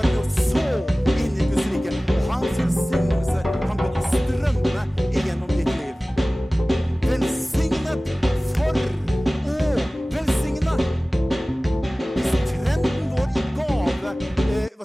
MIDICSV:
0, 0, Header, 1, 4, 480
1, 0, Start_track
1, 0, Key_signature, 1, "major"
1, 0, Tempo, 512383
1, 32, Time_signature, 4, 2, 24, 8
1, 13754, End_track
2, 0, Start_track
2, 0, Title_t, "Reed electric piano"
2, 0, Program_c, 0, 4
2, 40, Note_on_c, 0, 66, 84
2, 41, Note_on_c, 0, 67, 77
2, 54, Note_on_c, 0, 71, 94
2, 216, Note_off_c, 0, 66, 0
2, 216, Note_off_c, 0, 67, 0
2, 222, Note_off_c, 0, 71, 0
2, 354, Note_on_c, 0, 66, 80
2, 361, Note_on_c, 0, 67, 74
2, 368, Note_on_c, 0, 71, 83
2, 492, Note_off_c, 0, 66, 0
2, 495, Note_off_c, 0, 67, 0
2, 499, Note_off_c, 0, 71, 0
2, 523, Note_on_c, 0, 76, 61
2, 667, Note_off_c, 0, 76, 0
2, 675, Note_on_c, 0, 74, 77
2, 900, Note_off_c, 0, 74, 0
2, 915, Note_on_c, 0, 71, 64
2, 991, Note_on_c, 0, 62, 71
2, 992, Note_on_c, 0, 67, 73
2, 1000, Note_on_c, 0, 72, 86
2, 1140, Note_off_c, 0, 71, 0
2, 1171, Note_off_c, 0, 62, 0
2, 1171, Note_off_c, 0, 67, 0
2, 1175, Note_off_c, 0, 72, 0
2, 1310, Note_on_c, 0, 62, 76
2, 1315, Note_on_c, 0, 67, 74
2, 1321, Note_on_c, 0, 72, 89
2, 1449, Note_off_c, 0, 62, 0
2, 1452, Note_off_c, 0, 67, 0
2, 1455, Note_off_c, 0, 72, 0
2, 1630, Note_on_c, 0, 62, 87
2, 1634, Note_on_c, 0, 67, 72
2, 1638, Note_on_c, 0, 72, 87
2, 1845, Note_off_c, 0, 62, 0
2, 1847, Note_off_c, 0, 67, 0
2, 1849, Note_off_c, 0, 72, 0
2, 1953, Note_on_c, 0, 67, 83
2, 1956, Note_on_c, 0, 69, 81
2, 1962, Note_on_c, 0, 72, 92
2, 2131, Note_off_c, 0, 67, 0
2, 2133, Note_off_c, 0, 69, 0
2, 2136, Note_off_c, 0, 72, 0
2, 2261, Note_on_c, 0, 67, 84
2, 2265, Note_on_c, 0, 69, 71
2, 2271, Note_on_c, 0, 72, 89
2, 2404, Note_off_c, 0, 67, 0
2, 2406, Note_off_c, 0, 69, 0
2, 2409, Note_off_c, 0, 72, 0
2, 2589, Note_on_c, 0, 67, 83
2, 2596, Note_on_c, 0, 69, 74
2, 2598, Note_on_c, 0, 72, 96
2, 2742, Note_off_c, 0, 67, 0
2, 2748, Note_on_c, 0, 66, 88
2, 2749, Note_off_c, 0, 69, 0
2, 2750, Note_off_c, 0, 72, 0
2, 2752, Note_on_c, 0, 74, 69
2, 2753, Note_on_c, 0, 67, 79
2, 2758, Note_on_c, 0, 71, 93
2, 2902, Note_off_c, 0, 74, 0
2, 2918, Note_on_c, 0, 76, 66
2, 3061, Note_off_c, 0, 76, 0
2, 3077, Note_on_c, 0, 78, 68
2, 3100, Note_off_c, 0, 66, 0
2, 3103, Note_off_c, 0, 67, 0
2, 3105, Note_off_c, 0, 71, 0
2, 3231, Note_on_c, 0, 66, 76
2, 3233, Note_on_c, 0, 67, 78
2, 3239, Note_on_c, 0, 74, 91
2, 3369, Note_off_c, 0, 66, 0
2, 3370, Note_off_c, 0, 67, 0
2, 3372, Note_off_c, 0, 78, 0
2, 3373, Note_off_c, 0, 74, 0
2, 3392, Note_on_c, 0, 79, 72
2, 3537, Note_off_c, 0, 79, 0
2, 3542, Note_on_c, 0, 66, 77
2, 3548, Note_on_c, 0, 83, 67
2, 3549, Note_on_c, 0, 67, 70
2, 3553, Note_on_c, 0, 71, 82
2, 3761, Note_off_c, 0, 66, 0
2, 3764, Note_off_c, 0, 67, 0
2, 3766, Note_off_c, 0, 71, 0
2, 3848, Note_off_c, 0, 83, 0
2, 3877, Note_on_c, 0, 66, 74
2, 3879, Note_on_c, 0, 67, 78
2, 3886, Note_on_c, 0, 71, 96
2, 4143, Note_off_c, 0, 66, 0
2, 4144, Note_off_c, 0, 67, 0
2, 4147, Note_off_c, 0, 71, 0
2, 4261, Note_on_c, 0, 66, 76
2, 4267, Note_on_c, 0, 67, 70
2, 4273, Note_on_c, 0, 71, 92
2, 4459, Note_off_c, 0, 66, 0
2, 4461, Note_off_c, 0, 67, 0
2, 4465, Note_off_c, 0, 71, 0
2, 4656, Note_on_c, 0, 66, 78
2, 4659, Note_on_c, 0, 67, 66
2, 4666, Note_on_c, 0, 71, 85
2, 4825, Note_off_c, 0, 66, 0
2, 4827, Note_off_c, 0, 67, 0
2, 4831, Note_off_c, 0, 71, 0
2, 5132, Note_on_c, 0, 62, 75
2, 5137, Note_on_c, 0, 67, 72
2, 5141, Note_on_c, 0, 72, 82
2, 5280, Note_off_c, 0, 62, 0
2, 5282, Note_off_c, 0, 67, 0
2, 5284, Note_off_c, 0, 72, 0
2, 5300, Note_on_c, 0, 76, 59
2, 5454, Note_off_c, 0, 76, 0
2, 5460, Note_on_c, 0, 78, 64
2, 5692, Note_off_c, 0, 78, 0
2, 5699, Note_on_c, 0, 79, 62
2, 5775, Note_on_c, 0, 67, 86
2, 5783, Note_on_c, 0, 69, 74
2, 5787, Note_on_c, 0, 72, 87
2, 5931, Note_off_c, 0, 79, 0
2, 6052, Note_off_c, 0, 67, 0
2, 6056, Note_off_c, 0, 69, 0
2, 6058, Note_off_c, 0, 72, 0
2, 6173, Note_on_c, 0, 67, 80
2, 6176, Note_on_c, 0, 69, 69
2, 6180, Note_on_c, 0, 72, 93
2, 6375, Note_off_c, 0, 67, 0
2, 6376, Note_off_c, 0, 69, 0
2, 6378, Note_off_c, 0, 72, 0
2, 6574, Note_on_c, 0, 64, 76
2, 6580, Note_on_c, 0, 69, 75
2, 6586, Note_on_c, 0, 72, 95
2, 6934, Note_off_c, 0, 64, 0
2, 6937, Note_off_c, 0, 69, 0
2, 6940, Note_off_c, 0, 72, 0
2, 7053, Note_on_c, 0, 64, 74
2, 7059, Note_on_c, 0, 72, 85
2, 7060, Note_on_c, 0, 69, 76
2, 7201, Note_off_c, 0, 64, 0
2, 7204, Note_off_c, 0, 69, 0
2, 7204, Note_off_c, 0, 72, 0
2, 7388, Note_on_c, 0, 64, 76
2, 7390, Note_on_c, 0, 69, 67
2, 7396, Note_on_c, 0, 72, 78
2, 7604, Note_off_c, 0, 64, 0
2, 7605, Note_off_c, 0, 69, 0
2, 7608, Note_off_c, 0, 72, 0
2, 7708, Note_on_c, 0, 66, 80
2, 7715, Note_on_c, 0, 67, 71
2, 7718, Note_on_c, 0, 71, 88
2, 7979, Note_off_c, 0, 66, 0
2, 7982, Note_off_c, 0, 67, 0
2, 7984, Note_off_c, 0, 71, 0
2, 8106, Note_on_c, 0, 66, 79
2, 8112, Note_on_c, 0, 67, 71
2, 8114, Note_on_c, 0, 71, 90
2, 8301, Note_off_c, 0, 66, 0
2, 8305, Note_off_c, 0, 67, 0
2, 8306, Note_off_c, 0, 71, 0
2, 8513, Note_on_c, 0, 66, 73
2, 8520, Note_on_c, 0, 67, 71
2, 8528, Note_on_c, 0, 69, 80
2, 8674, Note_off_c, 0, 66, 0
2, 8678, Note_off_c, 0, 67, 0
2, 8682, Note_off_c, 0, 69, 0
2, 8981, Note_on_c, 0, 62, 76
2, 8989, Note_on_c, 0, 67, 69
2, 8995, Note_on_c, 0, 72, 90
2, 9125, Note_off_c, 0, 62, 0
2, 9129, Note_off_c, 0, 67, 0
2, 9132, Note_off_c, 0, 72, 0
2, 9302, Note_on_c, 0, 62, 72
2, 9310, Note_on_c, 0, 67, 63
2, 9316, Note_on_c, 0, 72, 76
2, 9521, Note_off_c, 0, 62, 0
2, 9525, Note_off_c, 0, 67, 0
2, 9528, Note_off_c, 0, 72, 0
2, 9629, Note_on_c, 0, 67, 80
2, 9633, Note_on_c, 0, 69, 73
2, 9639, Note_on_c, 0, 72, 95
2, 9899, Note_off_c, 0, 67, 0
2, 9901, Note_off_c, 0, 69, 0
2, 9904, Note_off_c, 0, 72, 0
2, 10032, Note_on_c, 0, 67, 72
2, 10038, Note_on_c, 0, 69, 69
2, 10045, Note_on_c, 0, 72, 93
2, 10224, Note_off_c, 0, 67, 0
2, 10227, Note_off_c, 0, 69, 0
2, 10231, Note_off_c, 0, 72, 0
2, 10430, Note_on_c, 0, 64, 78
2, 10437, Note_on_c, 0, 69, 71
2, 10438, Note_on_c, 0, 72, 89
2, 10781, Note_off_c, 0, 64, 0
2, 10785, Note_off_c, 0, 69, 0
2, 10785, Note_off_c, 0, 72, 0
2, 10912, Note_on_c, 0, 64, 76
2, 10914, Note_on_c, 0, 81, 67
2, 10916, Note_on_c, 0, 69, 72
2, 10920, Note_on_c, 0, 72, 85
2, 11050, Note_off_c, 0, 64, 0
2, 11052, Note_off_c, 0, 69, 0
2, 11054, Note_off_c, 0, 72, 0
2, 11063, Note_off_c, 0, 81, 0
2, 11085, Note_on_c, 0, 79, 68
2, 11231, Note_on_c, 0, 64, 74
2, 11240, Note_on_c, 0, 69, 73
2, 11246, Note_on_c, 0, 72, 82
2, 11370, Note_off_c, 0, 79, 0
2, 11391, Note_on_c, 0, 76, 60
2, 11445, Note_off_c, 0, 64, 0
2, 11449, Note_off_c, 0, 69, 0
2, 11453, Note_off_c, 0, 72, 0
2, 11541, Note_off_c, 0, 76, 0
2, 11546, Note_on_c, 0, 66, 78
2, 11551, Note_on_c, 0, 67, 76
2, 11554, Note_on_c, 0, 71, 90
2, 11817, Note_off_c, 0, 66, 0
2, 11820, Note_off_c, 0, 67, 0
2, 11821, Note_off_c, 0, 71, 0
2, 11951, Note_on_c, 0, 66, 76
2, 11957, Note_on_c, 0, 67, 70
2, 11959, Note_on_c, 0, 71, 86
2, 12143, Note_off_c, 0, 66, 0
2, 12146, Note_off_c, 0, 67, 0
2, 12147, Note_off_c, 0, 71, 0
2, 12194, Note_on_c, 0, 76, 64
2, 12340, Note_off_c, 0, 76, 0
2, 12347, Note_on_c, 0, 81, 66
2, 12424, Note_off_c, 0, 81, 0
2, 12426, Note_on_c, 0, 79, 67
2, 12654, Note_off_c, 0, 79, 0
2, 12826, Note_on_c, 0, 62, 78
2, 12830, Note_on_c, 0, 67, 70
2, 12837, Note_on_c, 0, 72, 85
2, 12966, Note_off_c, 0, 62, 0
2, 12968, Note_off_c, 0, 67, 0
2, 12971, Note_off_c, 0, 72, 0
2, 13145, Note_on_c, 0, 62, 72
2, 13153, Note_on_c, 0, 67, 64
2, 13158, Note_on_c, 0, 72, 84
2, 13361, Note_off_c, 0, 62, 0
2, 13365, Note_off_c, 0, 67, 0
2, 13368, Note_off_c, 0, 72, 0
2, 13467, Note_on_c, 0, 60, 75
2, 13473, Note_on_c, 0, 67, 77
2, 13476, Note_on_c, 0, 69, 82
2, 13737, Note_off_c, 0, 60, 0
2, 13739, Note_off_c, 0, 67, 0
2, 13741, Note_off_c, 0, 69, 0
2, 13754, End_track
3, 0, Start_track
3, 0, Title_t, "Fingered electric bass"
3, 0, Program_c, 1, 33
3, 33, Note_on_c, 1, 31, 108
3, 334, Note_off_c, 1, 31, 0
3, 438, Note_on_c, 1, 38, 88
3, 735, Note_off_c, 1, 38, 0
3, 829, Note_on_c, 1, 35, 88
3, 953, Note_off_c, 1, 35, 0
3, 993, Note_on_c, 1, 38, 102
3, 1309, Note_on_c, 1, 36, 83
3, 1323, Note_off_c, 1, 38, 0
3, 1671, Note_off_c, 1, 36, 0
3, 1792, Note_on_c, 1, 35, 79
3, 1915, Note_off_c, 1, 35, 0
3, 1951, Note_on_c, 1, 36, 111
3, 2251, Note_off_c, 1, 36, 0
3, 2347, Note_on_c, 1, 35, 96
3, 2648, Note_off_c, 1, 35, 0
3, 2748, Note_on_c, 1, 31, 96
3, 2872, Note_off_c, 1, 31, 0
3, 3064, Note_on_c, 1, 28, 83
3, 3185, Note_off_c, 1, 28, 0
3, 3224, Note_on_c, 1, 30, 96
3, 3287, Note_off_c, 1, 30, 0
3, 3307, Note_on_c, 1, 31, 77
3, 3370, Note_off_c, 1, 31, 0
3, 3392, Note_on_c, 1, 35, 83
3, 3630, Note_off_c, 1, 35, 0
3, 3704, Note_on_c, 1, 30, 81
3, 3767, Note_off_c, 1, 30, 0
3, 3865, Note_on_c, 1, 31, 101
3, 4625, Note_off_c, 1, 31, 0
3, 4665, Note_on_c, 1, 35, 83
3, 4790, Note_off_c, 1, 35, 0
3, 4823, Note_on_c, 1, 38, 97
3, 5064, Note_off_c, 1, 38, 0
3, 5147, Note_on_c, 1, 36, 81
3, 5390, Note_off_c, 1, 36, 0
3, 5624, Note_on_c, 1, 35, 75
3, 5687, Note_off_c, 1, 35, 0
3, 5701, Note_on_c, 1, 35, 81
3, 5766, Note_off_c, 1, 35, 0
3, 5789, Note_on_c, 1, 36, 98
3, 6028, Note_off_c, 1, 36, 0
3, 6104, Note_on_c, 1, 33, 85
3, 6229, Note_off_c, 1, 33, 0
3, 6276, Note_on_c, 1, 28, 91
3, 6512, Note_off_c, 1, 28, 0
3, 6581, Note_on_c, 1, 48, 89
3, 6946, Note_off_c, 1, 48, 0
3, 7066, Note_on_c, 1, 36, 88
3, 7191, Note_off_c, 1, 36, 0
3, 7232, Note_on_c, 1, 38, 77
3, 7470, Note_off_c, 1, 38, 0
3, 7543, Note_on_c, 1, 30, 83
3, 7669, Note_off_c, 1, 30, 0
3, 7714, Note_on_c, 1, 31, 102
3, 8506, Note_off_c, 1, 31, 0
3, 8506, Note_on_c, 1, 35, 82
3, 8631, Note_off_c, 1, 35, 0
3, 8678, Note_on_c, 1, 38, 98
3, 8914, Note_off_c, 1, 38, 0
3, 8990, Note_on_c, 1, 36, 80
3, 9232, Note_off_c, 1, 36, 0
3, 9474, Note_on_c, 1, 35, 81
3, 9533, Note_off_c, 1, 35, 0
3, 9559, Note_on_c, 1, 35, 85
3, 9617, Note_off_c, 1, 35, 0
3, 9630, Note_on_c, 1, 36, 113
3, 9869, Note_off_c, 1, 36, 0
3, 9944, Note_on_c, 1, 33, 81
3, 10069, Note_off_c, 1, 33, 0
3, 10109, Note_on_c, 1, 28, 87
3, 10348, Note_off_c, 1, 28, 0
3, 10424, Note_on_c, 1, 36, 91
3, 10550, Note_off_c, 1, 36, 0
3, 10758, Note_on_c, 1, 48, 80
3, 10873, Note_off_c, 1, 48, 0
3, 10908, Note_on_c, 1, 36, 84
3, 10969, Note_off_c, 1, 36, 0
3, 10989, Note_on_c, 1, 38, 81
3, 11051, Note_off_c, 1, 38, 0
3, 11074, Note_on_c, 1, 36, 75
3, 11191, Note_off_c, 1, 36, 0
3, 11388, Note_on_c, 1, 35, 73
3, 11449, Note_off_c, 1, 35, 0
3, 11471, Note_on_c, 1, 36, 85
3, 11549, Note_on_c, 1, 31, 108
3, 11563, Note_off_c, 1, 36, 0
3, 12306, Note_off_c, 1, 31, 0
3, 12341, Note_on_c, 1, 35, 83
3, 12467, Note_off_c, 1, 35, 0
3, 12506, Note_on_c, 1, 38, 97
3, 12745, Note_off_c, 1, 38, 0
3, 12823, Note_on_c, 1, 36, 83
3, 13067, Note_off_c, 1, 36, 0
3, 13303, Note_on_c, 1, 35, 82
3, 13365, Note_off_c, 1, 35, 0
3, 13392, Note_on_c, 1, 35, 81
3, 13452, Note_off_c, 1, 35, 0
3, 13465, Note_on_c, 1, 36, 99
3, 13704, Note_off_c, 1, 36, 0
3, 13754, End_track
4, 0, Start_track
4, 0, Title_t, "Drums"
4, 31, Note_on_c, 9, 36, 107
4, 31, Note_on_c, 9, 42, 96
4, 32, Note_on_c, 9, 38, 97
4, 124, Note_off_c, 9, 36, 0
4, 125, Note_off_c, 9, 42, 0
4, 126, Note_off_c, 9, 38, 0
4, 348, Note_on_c, 9, 36, 106
4, 349, Note_on_c, 9, 42, 79
4, 442, Note_off_c, 9, 36, 0
4, 443, Note_off_c, 9, 42, 0
4, 514, Note_on_c, 9, 38, 111
4, 515, Note_on_c, 9, 42, 86
4, 608, Note_off_c, 9, 38, 0
4, 608, Note_off_c, 9, 42, 0
4, 828, Note_on_c, 9, 36, 98
4, 831, Note_on_c, 9, 42, 77
4, 922, Note_off_c, 9, 36, 0
4, 924, Note_off_c, 9, 42, 0
4, 993, Note_on_c, 9, 36, 84
4, 1001, Note_on_c, 9, 38, 105
4, 1003, Note_on_c, 9, 42, 88
4, 1087, Note_off_c, 9, 36, 0
4, 1094, Note_off_c, 9, 38, 0
4, 1096, Note_off_c, 9, 42, 0
4, 1309, Note_on_c, 9, 36, 94
4, 1310, Note_on_c, 9, 42, 75
4, 1402, Note_off_c, 9, 36, 0
4, 1404, Note_off_c, 9, 42, 0
4, 1466, Note_on_c, 9, 38, 102
4, 1478, Note_on_c, 9, 42, 83
4, 1560, Note_off_c, 9, 38, 0
4, 1571, Note_off_c, 9, 42, 0
4, 1783, Note_on_c, 9, 38, 35
4, 1784, Note_on_c, 9, 42, 91
4, 1877, Note_off_c, 9, 38, 0
4, 1878, Note_off_c, 9, 42, 0
4, 1949, Note_on_c, 9, 36, 107
4, 1949, Note_on_c, 9, 38, 54
4, 2042, Note_off_c, 9, 38, 0
4, 2043, Note_off_c, 9, 36, 0
4, 2262, Note_on_c, 9, 38, 66
4, 2356, Note_off_c, 9, 38, 0
4, 2423, Note_on_c, 9, 48, 71
4, 2517, Note_off_c, 9, 48, 0
4, 2740, Note_on_c, 9, 48, 81
4, 2834, Note_off_c, 9, 48, 0
4, 2909, Note_on_c, 9, 36, 85
4, 2915, Note_on_c, 9, 47, 80
4, 3003, Note_off_c, 9, 36, 0
4, 3008, Note_off_c, 9, 47, 0
4, 3072, Note_on_c, 9, 47, 73
4, 3166, Note_off_c, 9, 47, 0
4, 3228, Note_on_c, 9, 45, 88
4, 3310, Note_off_c, 9, 45, 0
4, 3310, Note_on_c, 9, 45, 83
4, 3387, Note_off_c, 9, 45, 0
4, 3387, Note_on_c, 9, 45, 95
4, 3481, Note_off_c, 9, 45, 0
4, 3545, Note_on_c, 9, 43, 88
4, 3639, Note_off_c, 9, 43, 0
4, 3700, Note_on_c, 9, 43, 94
4, 3784, Note_off_c, 9, 43, 0
4, 3784, Note_on_c, 9, 43, 89
4, 3862, Note_on_c, 9, 42, 85
4, 3863, Note_on_c, 9, 38, 96
4, 3865, Note_on_c, 9, 36, 97
4, 3877, Note_off_c, 9, 43, 0
4, 3955, Note_off_c, 9, 42, 0
4, 3957, Note_off_c, 9, 38, 0
4, 3959, Note_off_c, 9, 36, 0
4, 4183, Note_on_c, 9, 36, 91
4, 4184, Note_on_c, 9, 42, 77
4, 4277, Note_off_c, 9, 36, 0
4, 4278, Note_off_c, 9, 42, 0
4, 4349, Note_on_c, 9, 38, 101
4, 4350, Note_on_c, 9, 42, 82
4, 4443, Note_off_c, 9, 38, 0
4, 4444, Note_off_c, 9, 42, 0
4, 4665, Note_on_c, 9, 36, 91
4, 4672, Note_on_c, 9, 42, 71
4, 4758, Note_off_c, 9, 36, 0
4, 4765, Note_off_c, 9, 42, 0
4, 4829, Note_on_c, 9, 38, 92
4, 4831, Note_on_c, 9, 42, 80
4, 4923, Note_off_c, 9, 38, 0
4, 4925, Note_off_c, 9, 42, 0
4, 5146, Note_on_c, 9, 36, 89
4, 5151, Note_on_c, 9, 42, 77
4, 5239, Note_off_c, 9, 36, 0
4, 5245, Note_off_c, 9, 42, 0
4, 5302, Note_on_c, 9, 38, 105
4, 5314, Note_on_c, 9, 42, 87
4, 5396, Note_off_c, 9, 38, 0
4, 5407, Note_off_c, 9, 42, 0
4, 5625, Note_on_c, 9, 42, 82
4, 5719, Note_off_c, 9, 42, 0
4, 5783, Note_on_c, 9, 42, 80
4, 5785, Note_on_c, 9, 38, 95
4, 5787, Note_on_c, 9, 36, 97
4, 5877, Note_off_c, 9, 42, 0
4, 5878, Note_off_c, 9, 38, 0
4, 5880, Note_off_c, 9, 36, 0
4, 6102, Note_on_c, 9, 42, 79
4, 6103, Note_on_c, 9, 36, 93
4, 6196, Note_off_c, 9, 42, 0
4, 6197, Note_off_c, 9, 36, 0
4, 6269, Note_on_c, 9, 38, 113
4, 6270, Note_on_c, 9, 42, 81
4, 6363, Note_off_c, 9, 38, 0
4, 6363, Note_off_c, 9, 42, 0
4, 6582, Note_on_c, 9, 36, 99
4, 6585, Note_on_c, 9, 42, 71
4, 6676, Note_off_c, 9, 36, 0
4, 6679, Note_off_c, 9, 42, 0
4, 6755, Note_on_c, 9, 38, 102
4, 6758, Note_on_c, 9, 42, 84
4, 6849, Note_off_c, 9, 38, 0
4, 6851, Note_off_c, 9, 42, 0
4, 7067, Note_on_c, 9, 36, 90
4, 7071, Note_on_c, 9, 42, 68
4, 7160, Note_off_c, 9, 36, 0
4, 7165, Note_off_c, 9, 42, 0
4, 7223, Note_on_c, 9, 38, 94
4, 7234, Note_on_c, 9, 42, 82
4, 7317, Note_off_c, 9, 38, 0
4, 7328, Note_off_c, 9, 42, 0
4, 7547, Note_on_c, 9, 38, 31
4, 7548, Note_on_c, 9, 42, 74
4, 7641, Note_off_c, 9, 38, 0
4, 7642, Note_off_c, 9, 42, 0
4, 7705, Note_on_c, 9, 42, 91
4, 7707, Note_on_c, 9, 38, 91
4, 7709, Note_on_c, 9, 36, 97
4, 7799, Note_off_c, 9, 42, 0
4, 7800, Note_off_c, 9, 38, 0
4, 7803, Note_off_c, 9, 36, 0
4, 8027, Note_on_c, 9, 36, 98
4, 8028, Note_on_c, 9, 42, 74
4, 8121, Note_off_c, 9, 36, 0
4, 8122, Note_off_c, 9, 42, 0
4, 8195, Note_on_c, 9, 38, 103
4, 8196, Note_on_c, 9, 42, 89
4, 8289, Note_off_c, 9, 38, 0
4, 8289, Note_off_c, 9, 42, 0
4, 8506, Note_on_c, 9, 36, 86
4, 8511, Note_on_c, 9, 42, 68
4, 8599, Note_off_c, 9, 36, 0
4, 8604, Note_off_c, 9, 42, 0
4, 8671, Note_on_c, 9, 38, 102
4, 8673, Note_on_c, 9, 42, 76
4, 8765, Note_off_c, 9, 38, 0
4, 8767, Note_off_c, 9, 42, 0
4, 8988, Note_on_c, 9, 36, 88
4, 8991, Note_on_c, 9, 42, 69
4, 9082, Note_off_c, 9, 36, 0
4, 9085, Note_off_c, 9, 42, 0
4, 9147, Note_on_c, 9, 38, 98
4, 9158, Note_on_c, 9, 42, 83
4, 9241, Note_off_c, 9, 38, 0
4, 9252, Note_off_c, 9, 42, 0
4, 9467, Note_on_c, 9, 42, 74
4, 9560, Note_off_c, 9, 42, 0
4, 9626, Note_on_c, 9, 42, 93
4, 9627, Note_on_c, 9, 38, 99
4, 9629, Note_on_c, 9, 36, 108
4, 9720, Note_off_c, 9, 42, 0
4, 9721, Note_off_c, 9, 38, 0
4, 9723, Note_off_c, 9, 36, 0
4, 9943, Note_on_c, 9, 42, 77
4, 9945, Note_on_c, 9, 36, 86
4, 10036, Note_off_c, 9, 42, 0
4, 10039, Note_off_c, 9, 36, 0
4, 10101, Note_on_c, 9, 38, 114
4, 10102, Note_on_c, 9, 42, 86
4, 10195, Note_off_c, 9, 38, 0
4, 10196, Note_off_c, 9, 42, 0
4, 10422, Note_on_c, 9, 42, 76
4, 10424, Note_on_c, 9, 36, 101
4, 10515, Note_off_c, 9, 42, 0
4, 10518, Note_off_c, 9, 36, 0
4, 10589, Note_on_c, 9, 38, 94
4, 10591, Note_on_c, 9, 42, 82
4, 10683, Note_off_c, 9, 38, 0
4, 10685, Note_off_c, 9, 42, 0
4, 10907, Note_on_c, 9, 36, 89
4, 10913, Note_on_c, 9, 42, 71
4, 11000, Note_off_c, 9, 36, 0
4, 11007, Note_off_c, 9, 42, 0
4, 11077, Note_on_c, 9, 38, 52
4, 11170, Note_off_c, 9, 38, 0
4, 11230, Note_on_c, 9, 38, 57
4, 11323, Note_off_c, 9, 38, 0
4, 11389, Note_on_c, 9, 38, 75
4, 11466, Note_off_c, 9, 38, 0
4, 11466, Note_on_c, 9, 38, 84
4, 11547, Note_on_c, 9, 36, 102
4, 11550, Note_on_c, 9, 42, 88
4, 11552, Note_off_c, 9, 38, 0
4, 11552, Note_on_c, 9, 38, 101
4, 11641, Note_off_c, 9, 36, 0
4, 11644, Note_off_c, 9, 42, 0
4, 11646, Note_off_c, 9, 38, 0
4, 11862, Note_on_c, 9, 36, 94
4, 11862, Note_on_c, 9, 42, 73
4, 11956, Note_off_c, 9, 36, 0
4, 11956, Note_off_c, 9, 42, 0
4, 12026, Note_on_c, 9, 38, 119
4, 12027, Note_on_c, 9, 42, 83
4, 12120, Note_off_c, 9, 38, 0
4, 12121, Note_off_c, 9, 42, 0
4, 12338, Note_on_c, 9, 42, 66
4, 12339, Note_on_c, 9, 36, 94
4, 12432, Note_off_c, 9, 42, 0
4, 12433, Note_off_c, 9, 36, 0
4, 12508, Note_on_c, 9, 38, 98
4, 12510, Note_on_c, 9, 42, 82
4, 12602, Note_off_c, 9, 38, 0
4, 12604, Note_off_c, 9, 42, 0
4, 12820, Note_on_c, 9, 36, 83
4, 12821, Note_on_c, 9, 42, 72
4, 12914, Note_off_c, 9, 36, 0
4, 12915, Note_off_c, 9, 42, 0
4, 12982, Note_on_c, 9, 38, 97
4, 12993, Note_on_c, 9, 42, 88
4, 13076, Note_off_c, 9, 38, 0
4, 13087, Note_off_c, 9, 42, 0
4, 13302, Note_on_c, 9, 38, 35
4, 13302, Note_on_c, 9, 42, 79
4, 13395, Note_off_c, 9, 38, 0
4, 13396, Note_off_c, 9, 42, 0
4, 13464, Note_on_c, 9, 36, 108
4, 13466, Note_on_c, 9, 42, 83
4, 13467, Note_on_c, 9, 38, 93
4, 13558, Note_off_c, 9, 36, 0
4, 13559, Note_off_c, 9, 42, 0
4, 13561, Note_off_c, 9, 38, 0
4, 13754, End_track
0, 0, End_of_file